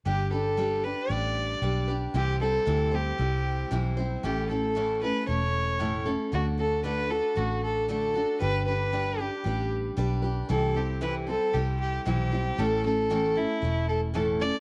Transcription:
X:1
M:4/4
L:1/8
Q:1/4=115
K:G
V:1 name="Fiddle"
G A2 B d3 z | G A2 G3 z2 | G A2 B ^c3 z | F A B A F A A2 |
B B2 G2 z3 | A G B A G G G2 | A A2 E2 A A d |]
V:2 name="Steel-string acoustic guitar"
[G,DGB] [DGB] [G,DGB] [DGB] [G,DGB]2 [G,DGB] [DGB] | [C,E,G,CEc] [G,CEc] [C,E,G,CEc] [G,CEc] [G,CEc]2 [C,E,G,CEc] [G,CEc] | [A,,E,A,^CEA] [A,CEA] [A,,E,A,CEA] [A,CEA] [A,CEA]2 [A,,E,A,CEA] [A,CEA] | [D,A,DFA] [DFA] [D,A,DFA] [DFA] [A,DFA]2 [D,A,DFA] [DFA] |
[G,DGB] [DGB] [G,DGB] [DGB] [G,DGB]2 [G,DGB] [DGB] | [C,E,G,CEc] [G,CEc] [C,E,G,CEc] [G,CEc] [G,CEc]2 [C,E,G,CEc] [G,CEc] | [A,,E,A,^CEA] [A,CEA] [A,,E,A,CEA] [A,CEA] [A,CEA]2 [A,,E,A,CEA] [A,CEA] |]
V:3 name="Fingered electric bass" clef=bass
G,,,4 A,,,2 B,,,2 | C,,2 D,,2 C,,2 B,,,2 | A,,,4 E,,,4 | D,,4 A,,,4 |
G,,,4 A,,,2 B,,,2 | C,,4 C,,2 B,,,2 | A,,,4 E,,,4 |]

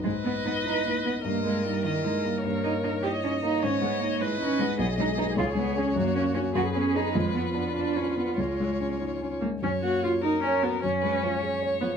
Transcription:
X:1
M:6/8
L:1/8
Q:3/8=101
K:G#m
V:1 name="Violin"
d6 | d3 d3 | c6 | d3 d3 |
[K:F#] d3 c3- | c3 B3- | B6 | c4- c z |
c3 A3 | c B c4 |]
V:2 name="Viola"
B6 | A6- | A3 d3 | c3 B3 |
[K:F#] G6 | F3 G3 | =F6- | =F4- F A, |
C F E D C B, | C4 z B, |]
V:3 name="Grand piano"
G,, B, D E D B, | =G,, A, D E D A, | =G,, A, D E D A, | G,, G, D E D G, |
[K:F#] B,,, G, [DB] C,, G, [CG] | F,, A, [CF] F,, B, [DG] | =F,, _C =D =F D C | C,, G, C D C G, |
F,, A, F A c F | F,, G, E G c E |]
V:4 name="Cello"
G, B, B, D A, B, | A, G, =G, D, ^G, =G, | A, D D =G C D | C B, A, G, C B, |
[K:F#] B, D D E B, C | A, C C F C D | _A, _C C =D ^C _C | G,3 z3 |
z2 A, z2 A, | z2 E, z2 E, |]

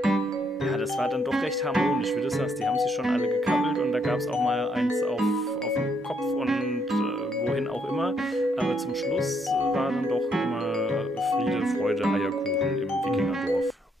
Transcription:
X:1
M:3/4
L:1/16
Q:1/4=105
K:E
V:1 name="Vibraphone"
b z3 =G z =g B z2 B z | a z3 A z f B z2 B z | a z3 A z f B z2 B z | b z2 c G z g B z2 B z |
b z2 c G z g B z2 B z | g z2 c G z f B z2 B z | g z2 c G z f B z2 B z | b z2 c =G z =g B z2 B z |]
V:2 name="Marimba"
=D z c z6 z B z | =D z B z6 z A z | =D z B z6 z A z | D z c z4 C z2 B z |
D z c z4 C z2 B z | E z B z4 C z2 G z | E z B z4 C z2 G z | =D z c z4 C z2 B z |]
V:3 name="Cello" clef=bass
=G, z3 C, z4 C z2 | F, z3 C, z4 B, z2 | F, z3 C, z4 B, z2 | G, z3 C, z4 C z2 |
G, z3 C, z4 C z2 | F, z3 C, z3 F, B, z2 | F, z3 C, z3 F, B, z2 | =G, z3 C, z3 G, C z2 |]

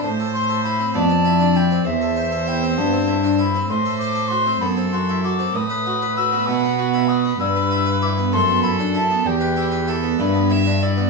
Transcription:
X:1
M:12/8
L:1/16
Q:3/8=65
K:Am
V:1 name="Flute"
a2 c'2 b2 a4 g2 e4 g2 a4 b2 | [K:Em] c'2 d'2 c'2 b2 c'2 d'2 ^d'4 e'2 f4 d'2 | e'4 d'2 c'2 b2 a2 g4 z8 |]
V:2 name="Violin"
c6 d6 c12 | [K:Em] c6 A6 B12 | B6 A6 G2 G2 A2 B2 e2 d2 |]
V:3 name="Harpsichord"
z A c A E C B, C E D E C z A c A E C B, C E D E C | [K:Em] z A c A F C B, C F E F C z B F B F B, A, B, F E F B, | z B E B E B, A, B, E D E B, z B E B E B, A, B, E D E B, |]
V:4 name="Harpsichord" clef=bass
A,,6 F,,6 E,,6 G,,6 | [K:Em] A,,6 F,,6 A,,6 B,,6 | G,,6 F,,6 E,,6 G,,6 |]
V:5 name="Cello" clef=bass
A,,6 F,,6 E,,6 G,,6 | [K:Em] A,,6 F,,6 A,,6 B,,6 | G,,6 F,,6 E,,6 G,,6 |]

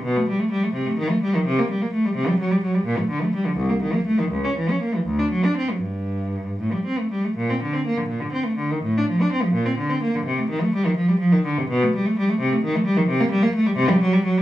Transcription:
X:1
M:6/8
L:1/16
Q:3/8=84
K:Cdor
V:1 name="Cello" clef=bass
=B,, A, G, A, G, A, C, A, E, A, G, E, | [K:Gm] C, B, G, B, A, G, C, G, ^F, G, F, G, | B,, A, D, A, G, D, C,, B, E, B, A, E, | ^C,, ^C =E, C ^A, E, D,, D ^F, D =C F, |
G,,6 A,, G, C A, G, A, | [K:Bb] B,, C D, C B, D, B,, D, C A, D, E, | A,, D F, D C F, B,, C D, C B, D, | C, A, E, A, G, E, F, G, F, E, D, C, |
=B,, A, G, A, G, A, C, A, E, A, G, E, | [K:Gm] C, B, G, B, A, G, C, G, ^F, G, F, G, |]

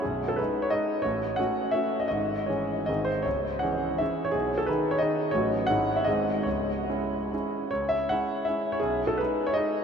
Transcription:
X:1
M:3/4
L:1/16
Q:1/4=166
K:C#m
V:1 name="Grand piano"
G3 A B3 c d4 | c4 f4 e3 d | d4 c4 d2 ^B2 | c4 f4 e3 c |
G3 A B3 c d4 | c4 f3 e d4 | c8 z4 | c2 e2 f4 e3 c |
G3 A B3 c d4 |]
V:2 name="Grand piano" clef=bass
[B,,,,B,,,]4 [G,D]4 [G,D]4 | [A,,,A,,]4 [A,CF]4 [A,CF]4 | [G,,,G,,]4 [E,CG]4 [G,,,G,,D,^B,G]4 | [C,,,C,,]4 [E,CG]4 [E,CG]4 |
[B,,,B,,]4 [D,DG]4 [D,DG]4 | [A,,,A,,F,CF]4 [G,,,G,,G,CE]4 [G,,,G,,G,^B,D]4 | [C,,,C,,]4 [G,CE]4 [G,CE]4 | C,,4 [G,CE]4 [G,CE]4 |
B,,,4 [G,D]4 [G,D]4 |]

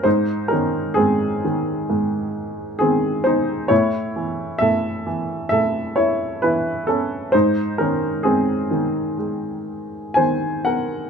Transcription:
X:1
M:4/4
L:1/8
Q:1/4=66
K:Abmix
V:1 name="Upright piano"
[Ec] [DB] [CA]4 [CA] [Ec] | [=E^c]2 [=A=e]2 [Ae] [Ec] [E_c] [^CA] | [Ec] [DB] [CA]4 [ca] [Bg] |]
V:2 name="Upright piano" clef=bass
A,, E, A,, E, A,,2 E,2 | =A,, =E, A,, E, A,,2 E,2 | A,, E, A, E, A,2 E,2 |]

